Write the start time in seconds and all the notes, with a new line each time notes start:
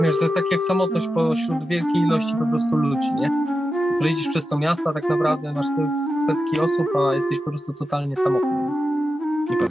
0.05 G4
0.90 A3 A#3
1.20 A#3
1.50 C4
1.80 D4
2.09 A3
2.37 A#3
2.92 C4
3.19 D4
3.46 C#4
3.73 F4
4.00 E4
4.25 C#4
4.51 D4
4.77 E4
5.02 F4
5.28 C4
5.55 C#4
6.06 D#4
6.11 D4
6.34 E4
6.59 F4
6.87 A4
6.91 G4
7.12 F4
8.16 F#4
8.43 C4
8.68 D4
9.19 E4
9.24 D#4
9.47 F4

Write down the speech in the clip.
Wiesz, to jest tak jak samotność pośród wielkiej ilości po prostu ludzi, nie? Że idziesz przez to miasto, a tak naprawdę masz te setki osób, a jesteś po prostu totalnie samotny nie mhm.